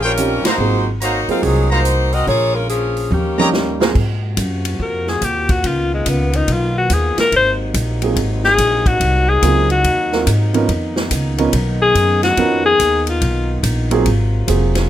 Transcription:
Already playing: A#1
0.03 G3 C#4 F4 A#4 C5 C#5 G5
0.17 F3 C4 C#4 D#4 G4, closed hi-hat
0.44 A#3 D#4 F#4 C5 F5 A#5, muted upright bass stroke, snare, ride
0.58 G#1 F#3 A#3 C4 F4 G#4
1.01 A#3 D#4 F#4 C5 C#5 F5 A#5, closed hi-hat
1.28 F#3 A#3 C4 D#4 F4 G#4, muted upright bass stroke, open hi-hat
1.43 C2 F#3 C4 D#4 G#4, kick, open hi-hat
1.70 A#3 D#4 F#4 C5 F5 A#5
1.85 closed hi-hat
2.12 C4 F#4 A#4 D#5, open hi-hat
2.27 A#1 A#3 F4 G#4 C#5, kick, open hi-hat
2.55 G#3 C#4 F4 A#4
2.69 F3 A#3 C#4 G#4, closed hi-hat
2.97 open hi-hat
3.11 D#2 D#3 A#3 C#4 G4, high tom
3.38 G3 A#3 C#4 D#4 G4 A#4 C#5 D#5 A#5, high tom
3.53 snare
3.80 F#3 G#3 A#3 C4 F4 F#4 G#4 C5 F5 A#5, snare
3.95 G#2 C3 A#3 F4 F#4, kick, crash
4.37 F#2, kick, hi-hat pedal, ride
4.65 ride
4.79 F2 A#4, kick
5.07 G#4, snare
5.21 D#2 G4, kick, hi-hat pedal, ride
5.49 F#4, kick, ride
5.64 C#2 D#3 B3 F4, kick, ride
5.94 G#3
6.06 C#2 B3, kick, hi-hat pedal, ride
6.33 D#4, ride
6.48 B1, kick, ride
6.53 F4
6.78 F#4
6.90 D#2 G#4, kick, hi-hat pedal, ride
7.17 A#4, muted upright bass stroke, snare, ride
7.32 G#1 C3 F#3 A#3 D#4, kick, ride
7.36 C5
7.74 A#1, kick, hi-hat pedal, ride
8.02 F#3 A#3 C4 F4 G#4, ride
8.16 G#1, kick, ride
8.44 G#4, snare
8.58 A#1, kick, hi-hat pedal, ride
8.86 F#4, kick, ride
9.00 C2, kick, ride
9.29 G#4
9.42 C#2 F#3 A#3 C4 F4 G#4, kick, hi-hat pedal, ride
9.70 F#4, ride
9.84 D#2, kick, ride
10.12 F#3 A#3 C4 F4 A#4, snare
10.27 G#2, kick, hi-hat pedal, ride
10.54 F3 B3 C#4 D#4 A#4, ride
10.68 F2 D#3 B3, kick, ride
10.96 snare
11.11 C#2, kick, hi-hat pedal, ride
11.38 F3 B3 C#4 D#4 A#4, ride
11.53 B1, kick, ride
11.82 G#4
11.95 F#2, kick, hi-hat pedal, ride
12.23 F#4, snare, ride
12.37 F2 F3 B3 C#4 D#4 A#4, kick, ride
12.66 G#4
12.79 D#2, kick, hi-hat pedal, ride
13.07 F4, ride
13.21 B1, kick, ride
13.63 A#1, kick, hi-hat pedal, ride
13.91 F#3 A#3 C4 F4 G#4, ride
14.05 G#1 C3 F#3 F4, kick, ride
14.47 F1 F#3 A#3 C4 F4 G#4, kick, hi-hat pedal, ride
14.75 snare, ride

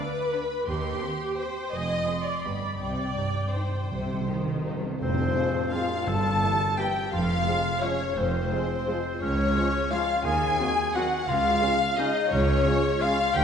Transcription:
Already playing: B4 D6
0.33 B3 D4 B5
0.67 D#2 G4 C6
1.01 C4 G4
1.37 C4 G4 C5 G5
1.72 F1 F2 D#5 G#5
2.07 C4 G#4 C6
2.26 D5
2.44 G1 G2 B3 G4 B5
2.79 C2 C3 D5 G5
2.88 C3
2.95 C3
3.11 C3
3.16 G2 C3 D#4 G4
3.28 C3
3.36 C3
3.44 C3
3.52 C3 D#4 G4 C5
3.60 C3
3.68 C3
3.76 C3
3.83 C3
3.91 C2 C3
3.98 C3
4.06 C3
4.13 C3
4.21 C3
4.27 C3 D#3 D#4 G4
4.38 C3
4.45 C3
4.54 C3
4.61 C3 D#4 G4
4.69 C3
4.77 C3
4.84 C3
4.92 C3
5.00 F1 F2 C4 C5, tam-tam
5.36 F3 G#3 C4 F4 G#4
5.72 F3 G#3 C4 F4 G#4 F5
6.06 G1 G2 A4 A5
6.41 E3 G3 A#3 E4 G4
6.77 E3 G3 A#3 E4 G4 G5
7.12 F1 F2 F4 F5
7.45 F3 G#3 F4
7.82 F3 G#3 C#4 F4 C#5
8.16 F1 F2 C4 C5
8.51 F3 G#3 F4
8.87 F3 G#3 F4
9.21 C#2 C#4 C#5
9.55 F3 G#3 C#4 F4
9.91 F3 G#3 C#4 F4 F5
10.25 D#2 G#4 G#5
10.58 D#3 F#3 C4 F#4
10.94 D#3 F#3 C4 F#4 F#5
11.28 C#2 F4 F5
11.62 C#3 G#3 C#4 F4 G#4
11.97 C#3 G#3 C#4 D#4 F4 G#4 D#5
12.32 C#2 C#4 C#5
12.65 C#3 G#3 C#4 F4 G#4
13.01 C#3 G#3 C#4 F4 G#4 F5
13.34 D2 G4 G5

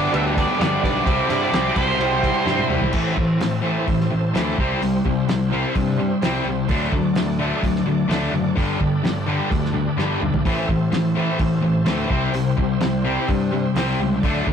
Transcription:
Already playing: G2 D3 G3 B3 D4 G4 B4 D5
0.11 D2 D4 G4 B4 E5, ride
0.35 D4 G4 B4, kick, ride
0.39 D5
0.58 G1 G2 D3 G3 B3 D4 G4 A4 D5, snare, ride
0.81 B1 G3 B3 D4 G4 B4 D5, kick
0.85 ride
1.05 C2 C3 G3 C4 E4 G4 C5, kick, ride
1.28 G2 G3 C4 E4 G4 A4 D5, ride
1.51 C2 C3 G3 C4 E4 G4 C5, snare, ride
1.75 C2 G3 C4 E4 G4 C5, kick, ride
1.98 C2 E4 G4 C5, ride
2.23 E4 G4 C5, kick, ride
2.44 G2 C3 G3 C4 E4 G4 C5, snare
2.59 high tom
2.69 C2 G3 C4 E4 G4 C5, mid tom
2.82 floor tom
2.93 A1 A2 E3 A3 C4 E4 A4 C5, kick, crash
3.16 A1 A2 E3, kick
3.39 A1 A2 E3, snare, open hi-hat
3.62 A2 E3 A3
3.86 A1 A2 E3, kick, open hi-hat
4.01 snare
4.11 A1 A2 E3
4.34 D2 A2 E3 A3, snare, open hi-hat
4.58 C2 C3 G3 C4 E4 G4 C5, kick
4.82 C2 C3 G3, open hi-hat
5.05 C2 C3 G3, kick
5.29 C2 C3 G3, snare, open hi-hat
5.53 C3 G3 C4
5.75 G2 C3 G3, kick, open hi-hat
5.99 C3 G3
6.22 C2 C3 G3 C4, snare, open hi-hat
6.44 C2 C3 G3
6.48 C3 G3
6.68 D2 D3 F#3 A3 D4 F#4 A4 D5, kick, open hi-hat
6.92 D2 D3 F#3 A3, kick
7.15 D2 D3 F#3 A3, snare, open hi-hat
7.39 D3 F#3 A3 D4
7.62 D2 D3 F#3 A3, kick, open hi-hat
7.76 snare
7.85 D2 D3 F#3 A3
8.08 D2 D3 F#3 A3 D4, snare, open hi-hat
8.32 F#1 D3 F#3 A3
8.54 G1 G2 D3 G3 D4 G4 A4 B4, kick, open hi-hat
8.79 G1 G2 D3, kick
9.03 G1 G2 D3, snare, open hi-hat
9.26 G2 D3 G3
9.50 D2 G2 D3, kick, open hi-hat
9.65 snare
9.73 G2 D3
9.97 G1 G2 D3 G3, snare
10.20 B1 G2 D3, mid tom
10.34 floor tom
10.45 A1 A2 E3 A3 C4 E4 A4 C5, kick, open hi-hat
10.67 A1 A2 E3, kick
10.91 A1 A2 E3, snare, open hi-hat
11.15 A2 E3 A3
11.39 A1 A2 E3, kick, open hi-hat
11.61 A1 A2 E3
11.85 D2 A2 E3 A3, snare, open hi-hat
12.07 C2 C3 G3 C4 E4 G4 C5, kick
12.33 C2 C3 G3, open hi-hat
12.57 C2 C3 G3, kick
12.81 C2 C3 G3, snare, open hi-hat
13.04 C3 G3 C4
13.28 G2 C3 G3, kick, open hi-hat
13.52 C3 G3
13.74 C2 C3 G3 C4, snare, open hi-hat
13.99 C#2 C3 G3
14.20 D2 D4 F#4 A4 D5, kick, open hi-hat
14.25 D3 F#3 A3 D4
14.46 D2 D3 F#3 A3, kick

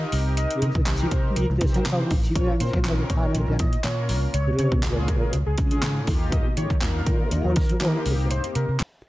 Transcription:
Already playing: D#4 F4 G4 A#4 D#5
0.12 C2 C4 D#4 G4 A#4, open hi-hat
0.37 D#5, closed hi-hat
0.51 closed hi-hat
0.62 C3 D#5, closed hi-hat
0.75 C3, kick
0.86 C2 C4 D#4 G4 A#4, snare, clap, closed hi-hat
1.11 C3 C5, kick, closed hi-hat
1.36 C2 A#4, closed hi-hat
1.50 C2
1.61 C3 C4 D#4 G4 C5, kick, closed hi-hat
1.74 A#4, closed hi-hat
1.86 C3, snare, clap, closed hi-hat
2.11 A1, kick, open hi-hat
2.35 A#1 C4 C#4 F4 A#4 C#5, kick, closed hi-hat
2.60 A#2 C4 C#4 F4 A#4 C5, closed hi-hat
2.73 A#2, kick
2.85 A#1 C4 C#4 F4 A#4, snare, clap, closed hi-hat
3.10 A#2 C#5, kick, closed hi-hat
3.35 A#1, closed hi-hat
3.48 A#1
3.59 A#2 D#5, kick, closed hi-hat
3.73 closed hi-hat
3.84 A#2 A#3 C#4 F4 A#4 C#5, snare, clap, closed hi-hat
4.09 C2, open hi-hat
4.34 C#2 C#5, closed hi-hat
4.59 C#3 C#5, closed hi-hat
4.72 C#3, kick
4.83 C#2 G#3 C#4 F4 G#4, snare, clap, closed hi-hat
5.08 C#3 A#4, kick, closed hi-hat
5.33 C#2, closed hi-hat
5.46 C#2 G#4
5.58 C#3 G#3 C#4 F4 G#4, kick, closed hi-hat
5.71 G#4, closed hi-hat
5.82 C#3, snare, clap, closed hi-hat
6.07 D#2 A#3 D#4 F4 G4, kick, open hi-hat
6.32 D#5, kick, closed hi-hat
6.57 D#3 A#3 D#4 F4 G4 C#5, closed hi-hat
6.70 D#3, kick
6.81 D#2 A#3 D#4 F4 A#4, snare, clap, closed hi-hat
7.06 D#3 A#4, kick, closed hi-hat
7.31 D#2, closed hi-hat
7.45 D#2
7.56 D#3 A#4, kick, closed hi-hat
7.69 closed hi-hat
7.81 D#3 A#3 D#4 F4 G4 A#4, snare, clap, closed hi-hat
8.05 C2 A#3 C4 D#4 G4, open hi-hat
8.31 C5, closed hi-hat
8.44 closed hi-hat
8.55 C3 A#4, closed hi-hat
8.69 C3
8.80 snare

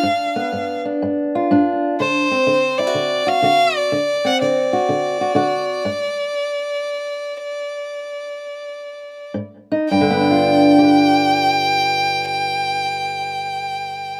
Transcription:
Already playing: D4 F5
0.03 G2
0.36 B3
0.52 G2
0.85 D4
1.02 G2
1.35 F4
1.51 G2 D4
2.00 D3 C5
2.31 C4
2.47 D3
2.78 E4 D5
2.87 F#4
2.94 D3
3.27 F#4 F5
3.42 D3 F#4
3.77 D5
3.92 D3
4.25 C4 F#5
4.41 D3 D5
4.73 F#4
4.89 D3
5.21 F#4
5.35 D3 F#4
5.85 G2
9.34 G#2
9.72 D#4
9.88 G2 G5
10.01 D3
10.10 B3
10.21 D4
10.31 F4
10.79 G4
10.84 B4

